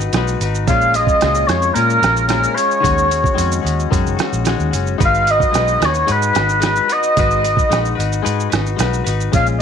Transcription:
Already playing: clean electric guitar D#4 F#4 B4
0.00 shaker
0.13 fingered electric bass B1, clean electric guitar G#3 D#4 F#4, cross-stick, closed hi-hat, shaker
0.18 clean electric guitar B4
0.27 shaker
0.40 fingered electric bass G#1, clean electric guitar F#4 B4, closed hi-hat, shaker
0.45 clean electric guitar D#4
0.55 shaker
0.67 fingered electric bass A#1, clean electric guitar A#2 G#3 C#4 F4, oboe F5, kick, closed hi-hat, shaker
0.81 shaker
0.94 clean electric guitar C#4 F4, oboe D#5, closed hi-hat, shaker
0.99 clean electric guitar G#3
1.07 kick, shaker
1.21 fingered electric bass C#2, clean electric guitar A#2 G#3 C#4 F4, cross-stick, closed hi-hat, shaker
1.35 shaker
1.47 fingered electric bass F2, clean electric guitar C#4 F4, oboe C#5, cross-stick, closed hi-hat, shaker
1.51 clean electric guitar G#3
1.62 shaker
1.74 clean electric guitar A#2 G#3 C#4 F4, fingered electric bass A#2, oboe A#4, closed hi-hat, shaker
1.90 shaker
2.02 fingered electric bass A#1, clean electric guitar C#4 F4, cross-stick, closed hi-hat, shaker
2.06 clean electric guitar G#3
2.17 shaker
2.28 clean electric guitar A#2 G#3 C#4 F4, oboe A#4, cross-stick, closed hi-hat, shaker
2.44 shaker
2.55 clean electric guitar G#3 C#4 F4, oboe C#5, closed hi-hat, shaker
2.71 shaker
2.80 fingered electric bass D#2, clean electric guitar D#3 G#3 C#4 F#4, kick
2.85 closed hi-hat, shaker
2.98 shaker
3.08 clean electric guitar G#3 C#4 F#4, closed hi-hat, shaker
3.24 kick, shaker
3.34 fingered electric bass F2, clean electric guitar D#3 G#3 C#4 F#4
3.38 closed hi-hat, shaker
3.52 shaker
3.62 fingered electric bass D#2, clean electric guitar G#3 C#4 F#4
3.67 closed hi-hat, shaker
3.80 shaker
3.91 fingered electric bass F#2, clean electric guitar D#3 G#3 C#4 F#4, kick, closed hi-hat, shaker
4.06 fingered electric bass F#1, shaker
4.17 clean electric guitar C#4 F#4, cross-stick, closed hi-hat, shaker
4.21 clean electric guitar G#3
4.33 fingered electric bass A#1, shaker
4.44 clean electric guitar D#3 G#3 C#4 F#4, cross-stick, closed hi-hat, shaker
4.59 fingered electric bass D#2, shaker
4.71 fingered electric bass F#1, clean electric guitar G#3 C#4 F#4, closed hi-hat, shaker
4.87 shaker
4.98 fingered electric bass G#1, clean electric guitar G#3 D#4 F#4 B4, kick, closed hi-hat, shaker
5.05 oboe F5
5.14 shaker
5.24 clean electric guitar D#4 F#4 B4, closed hi-hat, shaker
5.31 oboe D#5
5.40 kick, shaker
5.51 fingered electric bass B1, clean electric guitar G#3 D#4 F#4, closed hi-hat, shaker
5.55 clean electric guitar B4, cross-stick
5.68 shaker
5.80 fingered electric bass D#2, clean electric guitar D#4 F#4 B4, cross-stick, closed hi-hat, shaker
5.85 oboe C#5
5.94 shaker
6.06 fingered electric bass G#2, clean electric guitar G#3 D#4 F#4 B4, closed hi-hat, shaker
6.12 oboe B4
6.22 shaker
6.33 fingered electric bass G#1, clean electric guitar D#4 F#4 B4, cross-stick, closed hi-hat, shaker
6.49 shaker
6.60 clean electric guitar G#3 D#4 F#4 B4, cross-stick, closed hi-hat, shaker
6.65 oboe B4
6.76 shaker
6.88 clean electric guitar D#4 F#4 B4, closed hi-hat, shaker
6.93 oboe D#5
7.03 shaker
7.17 fingered electric bass G#1, clean electric guitar G#3 D#4 F#4 B4, kick, closed hi-hat, shaker
7.31 shaker
7.42 clean electric guitar F#4 B4, closed hi-hat, shaker
7.46 clean electric guitar D#4
7.57 kick, shaker
7.69 fingered electric bass A#1, clean electric guitar G#3 D#4 F#4 B4, cross-stick, closed hi-hat, shaker
7.85 shaker
7.95 fingered electric bass G#1, clean electric guitar D#4 F#4 B4
8.00 closed hi-hat, shaker
8.12 shaker
8.22 fingered electric bass G#2, clean electric guitar G#3 D#4 F#4 B4, closed hi-hat, shaker
8.40 shaker
8.50 fingered electric bass G#1, clean electric guitar F#4 B4, cross-stick, closed hi-hat, shaker
8.54 clean electric guitar D#4
8.66 shaker
8.76 fingered electric bass B1, clean electric guitar G#3 D#4 F#4 B4, closed hi-hat, shaker
8.80 cross-stick
8.93 shaker
9.04 fingered electric bass G#1, clean electric guitar D#4 F#4 B4, closed hi-hat, shaker
9.20 shaker
9.32 fingered electric bass A#1, clean electric guitar A#2 G#3 C#4 F4, oboe F5, kick, closed hi-hat, shaker
9.46 shaker
9.58 clean electric guitar F4

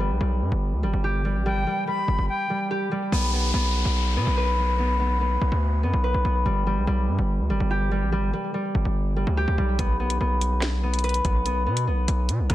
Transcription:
Already playing: 808-style bass G1, harp B3 B4
0.00 harp G3
0.10 808-style bass B1
0.21 808-style bass B1, harp G3
0.41 808-style bass G2
0.52 808-style bass G1
0.73 808-style bass D2
0.83 808-style bass G1, harp G3
0.93 808-style bass G1
1.04 harp G4
1.25 harp G3
1.35 808-style bass A1
1.45 harp G3, flute G5
1.51 808-style bass G1
1.67 harp G3
1.87 harp G3, flute B5
2.08 808-style bass G1
2.19 808-style bass G1
2.29 flute G5
2.50 harp G3
2.71 harp G4
2.91 harp G3
3.12 808-style bass B1, harp B3, downlifter
3.33 harp B3
3.54 808-style bass B1, harp B3
3.85 808-style bass B1
4.16 808-style bass B2, harp B3
4.27 808-style bass B1
4.37 harp B4
4.58 harp B3
4.79 harp B3
5.00 harp B3
5.21 harp B3
5.41 808-style bass B1
5.52 808-style bass D2
5.83 808-style bass F#2, harp B3
5.93 808-style bass B1
6.04 harp B4
6.14 808-style bass B1
6.25 808-style bass B1, harp B3
6.46 808-style bass G1, harp G3
6.67 harp G3
6.77 808-style bass B1
6.87 808-style bass B1, harp G3
7.08 808-style bass G2
7.19 808-style bass G1
7.39 808-style bass D2
7.50 808-style bass G1, harp G3
7.60 808-style bass G1
7.71 harp G4
7.91 harp G3
8.02 808-style bass A1
8.12 harp G3
8.17 808-style bass G1
8.33 harp G3
8.54 harp G3
8.75 808-style bass G1
8.85 808-style bass G1
9.16 harp G3
9.27 808-style bass D2
9.37 harp G4
9.48 808-style bass D2
9.58 808-style bass B1, harp G3
9.79 808-style bass B1, harp B3, kick, closed hi-hat
10.00 harp B3
10.10 closed hi-hat
10.20 808-style bass B1, harp B3
10.41 closed hi-hat
10.62 snare, clap, closed hi-hat
10.83 harp B3
10.94 closed hi-hat
10.99 closed hi-hat
11.04 harp B4, closed hi-hat
11.09 closed hi-hat
11.14 closed hi-hat
11.25 808-style bass B1, harp B3, kick, closed hi-hat
11.46 harp B3, closed hi-hat
11.66 808-style bass B2, harp B3
11.77 closed hi-hat
11.87 808-style bass B1, harp B3
12.08 808-style bass B1, closed hi-hat
12.29 808-style bass B2, closed hi-hat
12.39 808-style bass B1
12.50 808-style bass B2, harp B3, kick, cross-stick, closed hi-hat

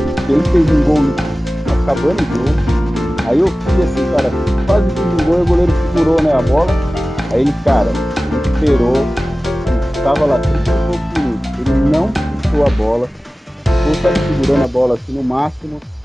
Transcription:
Already playing: grand piano D3 C4 D4 F4 G4
0.17 slap bass C2, cross-stick, closed hi-hat
0.30 grand piano C4 D4 F4 C5
0.45 slap bass A#1, kick, closed hi-hat
0.56 cross-stick
0.66 slap bass A1, grand piano C4 D4 F4 C5, kick, closed hi-hat
0.95 grand piano C4 D4 F4 A4, closed hi-hat
1.17 slap bass A1, grand piano F5, cross-stick, closed hi-hat
1.45 grand piano C5, closed hi-hat
1.65 slap bass A#1, grand piano A#2 A#3 D4 F4 A4, kick, closed hi-hat
1.94 grand piano A#3 D4 F4 A#4, closed hi-hat
2.18 slap bass A1, cross-stick, closed hi-hat
2.30 grand piano A#3 D4 F4 A#4
2.46 slap bass G1, kick, closed hi-hat
2.58 cross-stick
2.67 slap bass A1, grand piano A#3 D4 F4 A#4, kick, closed hi-hat
2.94 grand piano A#3 D4 F4 A4, closed hi-hat
3.17 slap bass C2, grand piano A#4, cross-stick, closed hi-hat
3.45 slap bass A#1, grand piano A4, closed hi-hat
3.65 slap bass C2, grand piano C3 C4 F4 G4 A#4, kick, closed hi-hat
3.94 grand piano C4 F4 G4 C5, closed hi-hat
4.17 slap bass D2, cross-stick, closed hi-hat
4.31 grand piano C4 F4 G4 A4
4.47 slap bass C2, kick, closed hi-hat
4.58 cross-stick
4.67 slap bass A#1, grand piano C4 F4 G4 C5, kick, closed hi-hat
4.95 grand piano C4 F4 G4 A4, closed hi-hat
5.18 slap bass E1, grand piano F5, cross-stick, closed hi-hat
5.46 grand piano G5, kick, closed hi-hat
5.67 slap bass F1, grand piano D4 F4 A4 C5, kick, closed hi-hat
5.94 grand piano D4 F4 A4 D5, closed hi-hat
6.18 slap bass E1, cross-stick, closed hi-hat
6.31 grand piano D4 F4 A4 C5
6.47 kick, closed hi-hat
6.57 cross-stick
6.66 slap bass F1, grand piano D#4 G4 A4 D5, kick, closed hi-hat
6.93 grand piano D#4 G4 A4 F5, closed hi-hat
7.17 slap bass A1, grand piano F5, cross-stick, closed hi-hat
7.45 grand piano G5, closed hi-hat
7.67 slap bass A#1, grand piano A#2 D4 A4 A#4 C5, kick, closed hi-hat
7.94 grand piano D4 A4 A#4 C5, closed hi-hat
8.16 slap bass D2, cross-stick, closed hi-hat
8.31 grand piano D4 A4 A#4 C5
8.44 slap bass C2, kick, closed hi-hat
8.55 cross-stick
8.67 slap bass A#1, grand piano A#2 F4 G4 A#4 C#5, kick, closed hi-hat
8.93 grand piano F4 G4 A#4 E5, closed hi-hat
9.17 slap bass E1, cross-stick, closed hi-hat
9.44 grand piano F4 G4 A#4 C#5, closed hi-hat
9.64 slap bass F1, grand piano E4 F4 A4 C5, kick, closed hi-hat
9.94 grand piano E4 F4 A4 C5, closed hi-hat
10.16 slap bass A1, cross-stick, closed hi-hat
10.28 grand piano E4 F4 A4 C5
10.43 slap bass G1, kick, closed hi-hat
10.55 cross-stick
10.65 slap bass A1, grand piano E4 F4 A4 C5, kick, closed hi-hat
10.93 grand piano A5, closed hi-hat
11.15 slap bass B1, grand piano G5, cross-stick, closed hi-hat
11.44 grand piano F5, closed hi-hat
11.66 slap bass C2, grand piano C3 D4 E4 A#4 C5, kick, closed hi-hat
11.94 grand piano A#5, closed hi-hat
12.15 slap bass D2, grand piano G5, cross-stick, closed hi-hat
12.43 slap bass A#1, grand piano D5, kick, closed hi-hat
12.54 cross-stick
12.66 kick, snare
13.66 slap bass F1, grand piano E4 F4 A4 C5, kick, closed hi-hat, crash
13.94 closed hi-hat
14.03 grand piano E4 F4 A4 C5
14.15 slap bass G1, snare, closed hi-hat
14.43 slap bass A1, closed hi-hat
14.54 grand piano E4 F4 A4 C5, snare

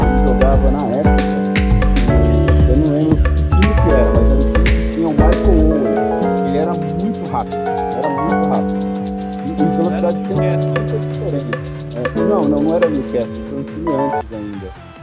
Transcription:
Already playing: tine electric piano G#5
0.01 log drum bass G1, tine electric piano G3 D4 A4 B4 F#5, kick, shaker
0.16 shaker
0.27 shaker
0.41 log drum bass G1, cross-stick, shaker
0.53 kick, shaker
0.67 shaker
0.79 shaker
0.93 shaker
1.04 tine electric piano G3 D4 A4 B4 F#5, kick, shaker
1.18 cross-stick, snare, shaker
1.30 shaker
1.45 shaker
1.56 kick, clap, shaker
1.70 log drum bass F#1, mid tom, shaker
1.82 log drum bass F#1, cross-stick, shaker
1.96 snare
2.08 log drum bass D2, tine electric piano D3 D4 F#4 C#5 E5, kick, shaker
2.22 shaker
2.34 shaker
2.48 log drum bass D2, cross-stick, shaker
2.60 kick, shaker
2.74 shaker
2.85 shaker
3.00 shaker
3.11 log drum bass D2, kick, shaker
3.25 cross-stick, shaker
3.37 shaker
3.51 log drum bass D2, tine electric piano G#5 E6, shaker
3.63 log drum bass C#2, tine electric piano E5 C#6, kick, clap, shaker
3.77 tine electric piano C#5 A5, cross-stick, mid tom, shaker
3.89 log drum bass A1, tine electric piano A3 E4 G#4 B4 C#5, shaker
4.15 log drum bass A1, kick, shaker
4.29 shaker
4.41 shaker
4.55 log drum bass A1, cross-stick, shaker
4.67 kick, clap, shaker
4.81 shaker
4.92 shaker
5.07 shaker
5.18 log drum bass G#1, tine electric piano A3 E4 G#4 B4 D#5, kick, shaker
5.32 cross-stick, snare, shaker
5.44 log drum bass G#1, shaker
5.58 log drum bass A1, shaker
5.71 tine electric piano E4 C#5
5.85 tine electric piano G#4 E5
5.97 tine electric piano A4 F#5
6.11 tine electric piano B4 G#5
6.20 tine electric piano F#3 C#4 G#4 A#4, shaker
6.25 tine electric piano F5
6.36 shaker
6.48 shaker
6.62 shaker
6.74 shaker
6.88 shaker
6.99 shaker
7.14 shaker
7.25 shaker
7.39 shaker
7.51 tine electric piano G#4 F5, shaker
7.65 tine electric piano A#4 F#5, shaker
7.77 tine electric piano G#5, shaker
7.91 shaker
8.03 tine electric piano C#5 A#5, shaker
8.18 tine electric piano F5 C#6
8.27 tine electric piano G3 D4 A4 B4, shaker
8.32 tine electric piano F#5
8.43 shaker
8.55 shaker
8.69 shaker
8.80 shaker
8.95 shaker
9.06 shaker
9.21 shaker
9.32 shaker
9.46 shaker
9.58 tine electric piano G3 D4 A4 B4 F#5, shaker
9.72 shaker
9.84 shaker
9.98 shaker
10.10 shaker
10.34 tine electric piano D3 D4 F#4 C#5, shaker
10.39 tine electric piano E5
10.50 shaker
10.62 shaker
10.76 cross-stick, shaker
10.87 shaker
11.02 shaker
11.13 shaker
11.28 shaker
11.39 shaker
11.53 cross-stick, shaker
11.65 shaker
11.79 shaker
11.91 shaker
12.05 cross-stick, shaker
12.15 tine electric piano A3 E4 G#4 B4, shaker
12.20 tine electric piano C#5
12.42 shaker
12.57 shaker
12.68 shaker
12.82 cross-stick, shaker
12.94 shaker
13.08 shaker
13.20 shaker
13.34 shaker
13.87 tine electric piano D#5 B5
13.98 tine electric piano C#5 A5
14.13 tine electric piano A4 F#5

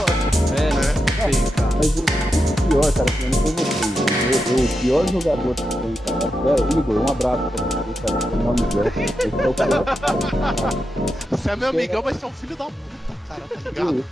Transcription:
0.07 tonewheel organ F3 A#3 C4 D4 A4, finger snap, kick, snare, closed hi-hat, shaker
0.21 closed hi-hat
0.32 fm bass D#2, tonewheel organ C#3 F#3 G#3 A#3 D#4, closed hi-hat, open hi-hat, shaker
0.47 shaker
0.57 tonewheel organ C#3 F#3 G#3 A#3 F4, kick, closed hi-hat, shaker
0.71 snare, closed hi-hat, high woodblock
0.82 fm bass D#1, closed hi-hat, open hi-hat, shaker
0.96 tonewheel organ C#3 F#3 G#3 A#3 D#4, kick, closed hi-hat, shaker
1.07 finger snap, kick, snare, closed hi-hat, shaker
1.21 closed hi-hat
1.32 fm bass D#1, tonewheel organ C#3 F#3 G#3 A#3 F4, closed hi-hat, open hi-hat, shaker
1.46 closed hi-hat, shaker
1.57 tonewheel organ C#3 F#3 G#3 A#3 F4, kick, closed hi-hat, shaker
1.71 closed hi-hat
1.82 fm bass D#1, closed hi-hat, open hi-hat, shaker
1.97 shaker
2.07 tonewheel organ C#3 F#3 G#3 A#3 F4, finger snap, kick, snare, closed hi-hat, shaker
2.21 closed hi-hat, high woodblock
2.32 fm bass D#2, tonewheel organ C#3 F#3 G#3 A#3 D#4, closed hi-hat, open hi-hat, shaker
2.47 shaker
2.57 tonewheel organ C#3 F#3 G#3 A#3 F4, kick, closed hi-hat, shaker
2.71 closed hi-hat, high woodblock
2.82 fm bass D#1, open hi-hat, shaker
2.96 tonewheel organ C#3 F#3 G#3 A#3 D#4, kick, closed hi-hat, shaker
3.07 finger snap, kick, snare, closed hi-hat, shaker
3.21 closed hi-hat
3.32 fm bass D#1, tonewheel organ C#3 F#3 G#3 A#3 F4, closed hi-hat, open hi-hat, shaker
3.46 closed hi-hat, shaker
3.57 tonewheel organ C#3 F#3 G#3 A#3 F4, snare, closed hi-hat, shaker
3.64 snare, closed hi-hat
3.71 finger snap, snare, closed hi-hat
3.77 snare, closed hi-hat
3.83 open hi-hat, high woodblock, shaker
3.95 tonewheel organ C#3 F#3 G#3 A#3 F#4, snare, closed hi-hat, shaker
4.07 finger snap, snare, closed hi-hat, shaker
4.21 closed hi-hat
4.32 tonewheel organ C#3 F#3 G#3 A#3 F4, snare, closed hi-hat, open hi-hat, shaker
4.46 tonewheel organ C#3 F#3 G#3 A#3 F4, snare, closed hi-hat, shaker
4.57 fm bass G1, tonewheel organ F3 A#3 C4 D4 A4, closed hi-hat, crash
4.71 closed hi-hat
4.96 tonewheel organ F3 A#3 C4 D4 G4
5.08 closed hi-hat
5.21 closed hi-hat
5.32 tonewheel organ F3 A#3 C4 D4 A4
5.57 tonewheel organ F3 A#3 C4 D4 A4, closed hi-hat
5.71 closed hi-hat
5.96 closed hi-hat
6.07 tonewheel organ F3 A#3 C4 D4 A4, closed hi-hat
6.21 closed hi-hat
6.32 tonewheel organ F3 A#3 C4 D4 G4
6.57 fm bass G1, tonewheel organ F3 A#3 C4 D4 A4, closed hi-hat
6.71 closed hi-hat
6.96 tonewheel organ F3 A#3 C4 D4 G4
7.08 closed hi-hat
7.21 closed hi-hat
7.32 tonewheel organ F3 A#3 C4 D4 A4
7.57 tonewheel organ F3 A#3 C4 D4 A4, closed hi-hat
7.71 closed hi-hat
7.96 closed hi-hat
8.07 tonewheel organ F3 A#3 C4 D4 A4, closed hi-hat
8.21 closed hi-hat
8.32 fm bass D#1, tonewheel organ C#3 F#3 G#3 A#3 D#4
8.57 tonewheel organ C#3 F#3 G#3 A#3 F4, closed hi-hat
8.71 closed hi-hat
8.96 tonewheel organ C#3 F#3 G#3 A#3 D#4
9.08 closed hi-hat
9.21 closed hi-hat
9.32 tonewheel organ C#3 F#3 G#3 A#3 F4
9.57 tonewheel organ C#3 F#3 G#3 A#3 F4, closed hi-hat
9.71 closed hi-hat
9.96 closed hi-hat
10.07 tonewheel organ C#3 F#3 G#3 A#3 F4, closed hi-hat
10.21 closed hi-hat
10.32 fm bass D#1, tonewheel organ C#3 F#3 G#3 A#3 D#4
10.57 tonewheel organ C#3 F#3 G#3 A#3 F4, closed hi-hat
10.71 closed hi-hat
10.96 tonewheel organ C#3 F#3 G#3 A#3 D#4
11.08 closed hi-hat
11.21 closed hi-hat

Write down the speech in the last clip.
Velho, Né? não sei, cara. Mas o, o- pior, cara, assim, eu não sei vocês, mas eu, eu- o pior jogador que tem, cara, até o Igor, um abraço pra você, cara, você é meu amigão. Esse é o pior cara que tá. Você é meu amigão, mas você é um filho da puta, cara, tá ligado?